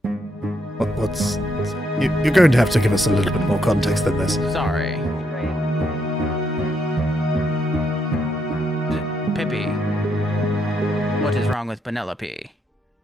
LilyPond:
<<
  \new Staff \with { instrumentName = "Synth pluck" } { \time 6/8 \key aes \dorian \tempo 4. = 52 aes8 ees'8 aes'8 aes8 aes'8 ees'8 | aes8 ees'8 aes'8 aes8 aes'8 ees'8 | ees8 bes8 ees'8 ees8 ees'8 bes8 | ees8 bes8 ees'8 ees8 ees'8 bes8 |
aes8 ees'8 aes'8 aes8 aes'8 ees'8 | }
  \new Staff \with { instrumentName = "Ambient pad" } { \time 6/8 \key aes \dorian <ees ces' aes' ees''>2.~ | <ees ces' aes' ees''>2. | <ees bes ges' ees''>2.~ | <ees bes ges' ees''>2. |
<ees ces' aes' ees''>2. | }
  \new Staff \with { instrumentName = "Cello section" } { \clef bass \time 6/8 \key aes \dorian aes,8 aes,8 aes,8 aes,8 aes,8 aes,8 | aes,8 aes,8 aes,8 aes,8 aes,8 aes,8 | ees,8 ees,8 ees,8 ees,8 ees,8 ees,8 | ees,8 ees,8 ees,8 ees,8 ees,8 ees,8 |
aes,2. | }
>>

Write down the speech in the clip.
What? What's? You, you're going to have to give us a little bit more context than this. Sorry. This great. D- Pippi. What is wrong with Penelope?